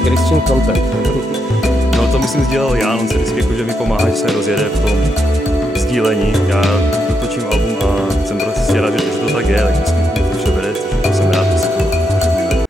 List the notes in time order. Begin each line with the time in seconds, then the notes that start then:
Already playing: A3 C4 E4 G4 C5 B5
0.03 E2, high bongo, shaker
0.17 E5, shaker
0.33 high conga, shaker
0.46 A1 E5, shaker
0.63 shaker
0.74 A1 C4 G4 B4, kick, claves, shaker
0.92 low conga
1.04 G1 A4, kick, high bongo, high conga, shaker
1.22 shaker
1.34 C5, shaker
1.50 A2, high bongo, high conga
1.63 C2 C4 G4 B4 E5, low conga, claves, shaker
1.81 shaker
1.93 E5, snare, shaker
2.09 A1, shaker
2.22 A5, low conga, shaker
2.39 kick, high bongo, high conga, shaker
2.52 E5, claves, shaker
2.68 E1 G4, shaker
2.81 E4, shaker
2.99 shaker
3.09 D2 D4 F#4 A4 E5, kick, claves, shaker
3.13 A4
3.28 low conga
3.40 C2 C5, kick, high bongo, high conga, shaker
3.58 shaker
3.69 E5, shaker
3.86 D1, high bongo, high conga
3.98 F#2 D4 F#4 E5, low conga, claves, shaker
4.02 A4
4.17 shaker
4.28 B4, snare, shaker
4.57 A4, high conga, shaker
4.73 A1, high bongo, shaker
4.87 C5, claves, shaker
5.03 high conga, shaker
5.16 D2 E5, shaker
5.34 shaker
5.45 D2 D4 F#4 A4 E5, kick, shaker
5.62 low conga
5.75 C2 B4, kick, claves, shaker
5.93 shaker
6.05 A4, shaker
6.21 D1, high bongo, high conga
6.34 F#2 D4 F#4 A4 C5, low conga, shaker
6.51 shaker
6.63 E5, snare, claves, shaker
6.81 D2
6.93 E5, low conga, shaker
7.09 kick, high bongo, high conga, shaker
7.22 B4, shaker
7.40 shaker
7.52 A1 A4, claves, shaker
7.69 shaker
7.79 E2 D4 E4 F#4 B4 F#5, kick, shaker
7.84 G4
7.98 low conga
8.10 D2 E5, kick, high bongo, high conga, shaker
8.28 shaker
8.40 E5, claves, shaker
8.56 E1, high bongo, high conga
8.68 G2 D4 F#4 B4, low conga, shaker
8.72 G4
8.87 shaker
8.98 A4, snare, shaker
9.28 B4, high conga, claves, shaker
9.44 B1, high bongo, shaker
9.57 E5, shaker
9.74 high conga, shaker
9.86 E2 E5, shaker
10.04 shaker
10.15 E2 D4 F#4 G4 B4, kick, claves, shaker
10.32 low conga, shaker
10.45 D2 A4, kick, high bongo, high conga, shaker
10.63 shaker
10.75 B4, shaker
10.92 E1, high bongo, high conga
11.04 G2 D4 F#4 G4 E5, low conga, claves, shaker
11.22 high conga, shaker
11.33 E5, snare, shaker
11.51 E2, shaker
11.63 E5, low conga, shaker
11.80 G4, kick, high bongo, high conga, shaker
11.92 E2 E5, claves, shaker
12.09 G2, shaker
12.21 E2 E5, shaker
12.38 E4, shaker
12.50 A1 A3 C4 E4 G4 A4 B4 A5 B5, kick, claves, shaker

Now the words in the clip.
Christian content. no to myslím sdílel já, on se vždycky jako, že mi pomáhá, že se rozjede v tom sdílení. Já dotočím album a jsem prostě rád, že to, že to tak je, tak vždycky mi to přebere, což jako jsem rád, že se to jakože ujme.